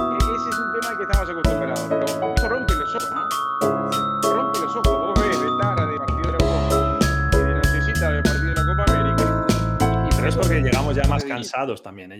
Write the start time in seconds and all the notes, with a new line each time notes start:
Already playing: E2 B2 B3 E4 F#4 E5 D#6
0.20 E6, kick, closed hi-hat
0.52 F#6, closed hi-hat
0.82 closed hi-hat
1.13 kick, closed hi-hat
1.44 A2 E3 C#4 E4 A4 E5, kick, closed hi-hat
1.76 closed hi-hat
1.90 C#4 E4 A4 D#5
2.07 closed hi-hat
2.21 C#4 E4 A4 F#5
2.37 F#6, kick, closed hi-hat
2.69 E6, kick, closed hi-hat
3.00 closed hi-hat
3.16 D#6
3.31 C#6, closed hi-hat
3.61 C#2 G#2 C#4 E4 G#4 E5, closed hi-hat
3.92 E6, closed hi-hat
4.23 C#4 E4 G#4 E5 C#6, closed hi-hat
4.54 closed hi-hat
4.84 C#4 E4 G#4 E5 C#6, kick, closed hi-hat
5.16 B1 F#2 B3 D#4 F#4 D#5 D#6, kick, snare
5.31 snare
5.48 D#6
5.62 high tom
5.78 mid tom
6.08 floor tom
6.24 floor tom
6.39 C#2 G#2 C#4 E4 G#4 E5, kick, crash
6.70 C#4 E4 G#4 E5 E6, closed hi-hat
7.01 C#2 G#6, snare, closed hi-hat
7.32 C#2 C#4 E4 G#4 B4, kick, closed hi-hat
7.64 C#2 G#6, kick, closed hi-hat
7.95 D#2, closed hi-hat
8.25 C#2 F#6, snare, closed hi-hat
8.56 C#2 E6, closed hi-hat
8.87 A1 C4 E4 A4 E5 E6, kick, closed hi-hat
9.18 C4 D#4 E4 A4, closed hi-hat
9.49 A1, snare, closed hi-hat
9.80 A1 C4 E4 A4 F#5, closed hi-hat
10.11 A1, kick, closed hi-hat
10.42 B1, closed hi-hat
10.72 A1, snare, closed hi-hat
11.04 A1, kick, closed hi-hat